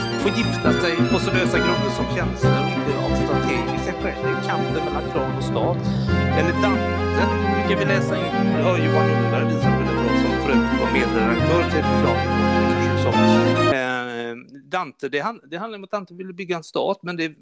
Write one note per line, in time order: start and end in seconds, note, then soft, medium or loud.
0.00 0.62 G3 loud
0.00 2.38 F4 medium
0.00 2.39 F4 medium
0.00 0.62 G4 medium
0.00 0.62 A#4 medium
0.00 0.11 G6 loud
0.10 0.16 A#2 medium
0.10 0.15 C#4 loud
0.10 0.17 F6 loud
0.20 0.26 A#1 medium
0.20 0.27 A#2 medium
0.20 0.25 C#4 medium
0.20 0.66 D#6 loud
0.32 0.37 A#2 medium
0.32 0.37 A#3 medium
0.42 0.47 A#1 loud
0.42 0.48 A#2 loud
0.42 0.49 C#4 loud
0.64 0.69 B1 loud
0.64 0.70 B2 loud
0.64 2.38 G#3 loud
0.64 0.70 B3 medium
0.64 0.81 G#4 medium
0.64 2.39 G#4 medium
0.64 0.81 B4 medium
0.64 2.39 D5 medium
0.64 0.99 D6 loud
0.64 0.86 F6 medium
0.78 0.82 B2 medium
0.78 0.82 B3 medium
0.99 1.04 B2 loud
0.99 1.04 B3 loud
0.99 1.33 E6 loud
1.09 1.14 B1 medium
1.09 1.15 B2 medium
1.09 1.15 B3 medium
1.20 1.26 B2 medium
1.20 1.25 G#3 medium
1.31 1.36 B1 loud
1.31 1.37 B2 loud
1.31 1.36 B3 loud
1.31 1.41 D6 loud
1.43 1.48 B2 medium
1.43 1.48 B3 medium
1.53 1.58 B1 loud
1.53 1.59 B2 medium
1.53 1.59 B3 loud
1.53 1.69 G#4 medium
1.53 1.70 B4 medium
1.53 1.98 B5 loud
1.53 1.75 F6 medium
1.65 1.70 B2 medium
1.65 1.70 B3 medium
1.76 1.80 B1 medium
1.76 1.81 B2 medium
1.76 1.81 G#3 medium
1.87 1.92 B2 medium
1.87 1.93 B3 medium
1.98 2.03 B1 medium
1.98 2.03 B2 medium
1.98 2.04 B3 medium
2.10 2.15 B2 medium
2.10 2.15 G#3 medium
2.20 2.25 B1 loud
2.20 2.25 B2 loud
2.20 2.26 B3 loud
2.41 2.47 C2 loud
2.41 2.47 C3 loud
2.41 3.05 C3 loud
2.41 5.81 G3 loud
2.41 2.48 G3 loud
2.41 4.19 E4 loud
2.41 4.23 E4 medium
2.41 2.57 G4 medium
2.41 5.84 G4 medium
2.41 2.58 C5 medium
2.41 5.84 C5 medium
2.41 2.84 G5 loud
2.41 2.64 E6 medium
2.54 2.58 C3 medium
2.54 2.59 G3 medium
2.76 2.80 C3 loud
2.76 2.81 G3 loud
2.86 2.91 C2 medium
2.86 2.92 C3 medium
2.86 2.92 G3 medium
2.86 3.30 E5 loud
2.97 3.03 C3 medium
2.97 3.02 E3 medium
3.08 3.12 C2 loud
3.08 3.14 C3 loud
3.08 3.14 G3 loud
3.20 3.25 C3 medium
3.20 3.25 G3 medium
3.30 3.36 C2 loud
3.30 3.36 C3 medium
3.30 3.36 G3 medium
3.30 3.46 G4 medium
3.30 3.47 C5 medium
3.30 3.54 G5 loud
3.30 3.53 E6 medium
3.43 3.48 C3 medium
3.43 3.47 G3 medium
3.54 3.58 C2 medium
3.54 3.59 C3 medium
3.54 3.59 E3 medium
3.54 3.59 A#5 loud
3.66 3.70 C3 medium
3.66 3.70 G3 medium
3.66 3.71 G#5 medium
3.76 3.81 C2 medium
3.76 3.82 C3 medium
3.76 3.81 G3 medium
3.76 3.84 G5 loud
3.88 3.93 C3 medium
3.88 3.94 E3 medium
3.99 4.04 C2 medium
3.99 4.05 C3 loud
3.99 4.05 G3 medium
3.99 4.04 F5 medium
4.13 4.23 E5 medium
4.22 4.27 C2 medium
4.22 4.88 C3 loud
4.22 4.28 C3 medium
4.22 4.29 G3 medium
4.22 5.00 F4 medium
4.22 5.14 F4 medium
4.22 4.39 G4 medium
4.22 4.39 C5 medium
4.22 5.59 G5 loud
4.22 4.45 F6 medium
4.34 4.39 C3 medium
4.34 4.40 G3 medium
4.57 4.62 C3 medium
4.57 4.62 G3 medium
4.69 4.74 C2 medium
4.69 4.74 C3 medium
4.69 4.75 G3 medium
4.81 4.85 C3 medium
4.81 4.86 F3 medium
4.92 4.97 C2 medium
4.92 4.97 C3 medium
4.92 4.97 G3 medium
5.03 5.08 C3 medium
5.03 5.09 G3 medium
5.15 5.20 C2 medium
5.15 5.19 C3 medium
5.15 5.23 C3 soft
5.15 5.20 G3 medium
5.15 5.88 E4 medium
5.15 5.82 E4 medium
5.15 5.32 G4 medium
5.15 5.32 C5 medium
5.15 5.38 E6 medium
5.24 5.31 C3 soft
5.24 5.31 C3 medium
5.24 5.32 G3 medium
5.33 5.39 C3 soft
5.38 5.43 C2 medium
5.38 5.43 C3 medium
5.38 5.47 C3 soft
5.38 5.44 E3 medium
5.48 5.54 C3 medium
5.48 5.55 C3 medium
5.48 5.55 G3 medium
5.55 5.62 C3 medium
5.62 5.66 C2 medium
5.62 5.67 C3 medium
5.62 5.69 C3 medium
5.62 5.67 G3 medium
5.70 5.77 C3 medium
5.70 5.78 E3 medium
5.75 5.79 C3 medium
5.75 5.85 C3 medium
5.84 5.89 C2 medium
5.84 5.93 C3 medium
5.84 5.91 C3 medium
5.84 5.89 G3 medium
5.94 6.01 C3 loud
6.06 7.82 F2 medium
6.06 6.71 F2 loud
6.06 6.17 F3 medium
6.06 6.49 G#3 medium
6.06 6.49 C4 medium
6.06 6.50 C4 medium
6.06 6.33 F4 loud
6.06 6.29 F4 medium
6.06 6.50 G#4 medium
6.06 6.50 C5 medium
6.06 6.29 F5 loud
6.06 6.30 F5 loud
6.30 6.42 G3 medium
6.30 6.35 G4 medium
6.30 6.44 G4 medium
6.30 6.41 G5 loud
6.30 6.42 G5 medium
6.42 6.46 G#3 medium
6.42 6.47 G#4 medium
6.42 6.55 G#4 medium
6.42 6.53 G#5 medium
6.42 6.53 G#5 loud
6.52 6.95 G#3 medium
6.52 6.95 C4 medium
6.52 6.75 C4 loud
6.52 6.97 C4 medium
6.52 6.97 G#4 medium
6.52 6.96 C5 medium
6.52 6.77 C5 loud
6.52 6.75 C5 loud
6.52 6.75 C6 loud
6.74 6.97 F3 medium
6.74 6.97 F4 medium
6.74 7.00 F4 medium
6.74 6.97 F5 loud
6.74 6.97 F5 medium
6.96 7.83 G#3 medium
6.96 7.06 G#3 medium
6.96 7.84 C4 medium
6.96 7.19 G#4 loud
6.96 7.84 G#4 medium
6.96 7.21 G#4 medium
6.96 7.84 C5 medium
6.96 7.20 G#5 loud
7.18 7.24 A#3 loud
7.18 7.29 A#4 medium
7.18 7.31 A#4 medium
7.18 7.30 A#5 loud
7.18 7.31 A#5 medium
7.30 7.42 G#3 medium
7.30 7.35 G#4 medium
7.30 7.42 G#4 medium
7.30 7.42 G#5 medium
7.40 7.50 G3 medium
7.40 7.64 G4 medium
7.40 7.64 G4 loud
7.40 7.63 G5 loud
7.40 7.64 G5 medium
7.63 7.75 F3 medium
7.63 7.75 F4 medium
7.63 7.69 F4 medium
7.63 7.68 F5 loud
7.63 7.75 F5 medium
7.75 7.86 D#3 medium
7.75 7.86 D#4 medium
7.75 7.80 D#5 medium
7.75 7.81 D#5 medium
7.85 9.59 A#1 medium
7.85 8.08 C#3 medium
7.85 8.27 A#3 medium
7.85 8.29 A#3 medium
7.85 8.29 C#4 medium
7.85 7.96 C#4 loud
7.85 7.95 C#4 medium
7.85 8.28 G4 medium
7.85 8.29 C#5 medium
7.85 8.07 C#5 loud
7.85 7.94 C#5 loud
8.08 8.19 D#3 medium
8.08 8.13 D#4 medium
8.08 8.19 D#4 medium
8.08 8.19 D#5 loud
8.08 8.13 D#5 medium
8.19 8.30 F3 medium
8.19 8.30 F4 medium
8.19 8.25 F4 medium
8.19 8.30 F5 loud
8.19 8.25 F5 medium
8.28 8.52 G3 loud
8.28 8.70 A#3 medium
8.28 8.73 A#3 medium
8.28 8.73 C#4 medium
8.28 8.70 G4 medium
8.28 8.38 G4 loud
8.28 8.42 G4 medium
8.28 8.73 C#5 medium
8.28 8.51 G5 medium
8.28 8.52 G5 loud
8.50 8.57 D#3 medium
8.50 8.63 D#4 medium
8.50 8.59 D#4 medium
8.50 8.62 D#5 medium
8.50 8.64 D#5 medium
8.61 8.68 F3 medium
8.61 8.74 F4 medium
8.61 8.73 F5 medium
8.61 8.74 F5 medium
8.65 8.75 F4 medium
8.71 9.40 G3 medium
8.71 9.60 A#3 medium
8.71 9.61 A#3 medium
8.71 9.17 C#4 medium
8.71 9.16 G4 medium
8.71 9.39 G4 loud
8.71 9.40 G4 medium
8.71 9.61 C#5 medium
8.71 9.39 G5 loud
8.71 9.40 G5 loud
9.17 9.62 C#4 medium
9.17 9.62 F4 medium
9.60 11.35 C2 medium
9.60 10.25 C3 loud
9.60 9.71 G3 medium
9.60 10.05 A#3 medium
9.60 10.07 A#3 medium
9.60 10.04 E4 medium
9.60 10.07 E4 medium
9.60 9.83 G4 loud
9.60 9.73 G4 loud
9.60 10.06 C5 medium
9.60 9.69 G5 loud
9.83 9.89 G#3 medium
9.83 9.95 G#4 medium
9.83 9.97 G#4 medium
9.83 9.96 G#5 medium
9.83 9.96 G#5 loud
9.94 10.07 A#3 medium
9.94 10.06 A#4 loud
9.94 10.02 A#4 medium
9.94 10.01 A#5 medium
9.98 10.08 A#5 loud
10.06 10.49 A#3 medium
10.06 10.51 A#3 medium
10.06 10.29 C4 loud
10.06 10.50 E4 medium
10.06 10.51 E4 medium
10.06 10.29 C5 loud
10.06 10.50 C5 medium
10.06 10.18 C5 loud
10.06 10.12 C6 loud
10.06 10.30 C6 loud
10.28 10.37 G3 loud
10.28 10.51 G4 loud
10.28 10.40 G4 medium
10.28 10.35 G5 loud
10.28 10.52 G5 loud
10.50 11.37 A#3 medium
10.50 10.59 A#3 loud
10.50 11.38 A#3 medium
10.50 11.37 E4 medium
10.50 11.38 E4 medium
10.50 10.58 A#4 loud
10.50 10.73 A#4 loud
10.50 11.38 C5 medium
10.50 10.73 A#5 loud
10.50 10.58 A#5 loud
10.73 10.77 C4 loud
10.73 10.84 C5 loud
10.73 10.85 C5 loud
10.73 10.84 C6 loud
10.73 10.79 C6 loud
10.83 10.88 A#3 medium
10.83 10.96 A#4 loud
10.83 10.90 A#4 loud
10.83 10.95 A#5 loud
10.83 10.96 A#5 loud
10.95 11.04 G#3 loud
10.95 11.17 G#4 loud
10.95 11.17 G#5 loud
10.95 11.03 G#5 loud
11.17 11.28 G3 loud
11.17 11.30 G4 loud
11.17 11.22 G4 loud
11.17 11.28 G5 loud
11.17 11.29 G5 loud
11.27 11.32 F3 medium
11.27 11.39 F4 medium
11.27 11.41 F4 medium
11.27 11.39 F5 medium
11.27 11.40 F5 loud
11.38 12.66 F1 medium
11.38 12.00 F2 loud
11.38 11.61 D#3 loud
11.38 11.81 C4 medium
11.38 11.70 C4 medium
11.38 11.60 D#4 loud
11.38 11.61 D#4 loud
11.38 11.81 F4 medium
11.38 11.70 F4 medium
11.38 11.82 C5 medium
11.38 11.60 D#5 loud
11.38 11.62 D#5 loud
11.60 11.72 F3 medium
11.60 11.65 F4 medium
11.60 11.66 F4 medium
11.60 11.71 F5 loud
11.60 11.66 F5 loud
11.70 11.83 G3 medium
11.70 11.77 G4 medium
11.70 11.77 G4 loud
11.70 11.82 G5 medium
11.70 11.77 G5 loud
11.81 12.04 G#3 loud
11.81 12.25 C4 medium
11.81 12.25 F4 medium
11.81 12.06 G#4 loud
11.81 11.91 G#4 loud
11.81 12.24 C5 medium
11.81 11.87 G#5 loud
11.81 12.04 G#5 loud
12.03 12.15 F3 loud
12.03 12.14 F4 loud
12.03 12.10 F4 medium
12.03 12.14 F5 loud
12.03 12.15 F5 loud
12.14 12.19 G3 loud
12.14 12.27 G4 loud
12.14 12.20 G4 medium
12.14 12.19 G5 loud
12.14 12.26 G5 loud
12.25 12.89 G#3 loud
12.25 13.12 C4 medium
12.25 13.11 C4 medium
12.25 13.11 F4 medium
12.25 13.11 F4 loud
12.25 12.90 G#4 loud
12.25 12.91 G#4 loud
12.25 13.11 C5 loud
12.25 12.90 G#5 loud
12.25 12.91 G#5 loud
12.68 13.12 G1 loud
13.12 13.72 A1 loud
13.12 13.33 A3 loud
13.12 13.54 C4 loud
13.12 13.56 D#4 loud
13.12 13.56 F4 medium
13.12 13.54 F4 loud
13.12 13.20 A4 loud
13.12 13.24 A4 loud
13.12 13.44 D#5 loud
13.12 13.33 A5 loud
13.34 13.46 A#3 loud
13.34 13.45 A#4 loud
13.34 13.47 A#4 loud
13.34 13.39 A#5 loud
13.34 13.46 A#5 loud
13.44 13.50 C4 loud
13.44 13.50 C5 loud
13.44 13.59 C5 loud
13.44 13.50 C6 loud
13.44 13.52 C6 loud
13.54 13.72 C4 loud
13.54 13.64 D#4 loud
13.54 13.72 D#4 loud
13.54 13.72 F4 loud
13.54 13.72 D#5 loud
13.54 13.72 D#5 medium
13.54 13.72 D#5 loud
13.54 13.60 D#6 loud
13.54 13.64 D#6 loud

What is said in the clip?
få gifta sig på så lösa grunder som känslor och inte av strategiska skäl. Det är ju kampen mellan klan och stat. Eller Dante brukar vi läsa in, och det har Johan Lundberg visat väldigt bra, som för övrigt var medredaktör till klanen då, det kanske du sa. Eh, Dante, det, hand, det handlar om att Dante ville bygga en stat, men det,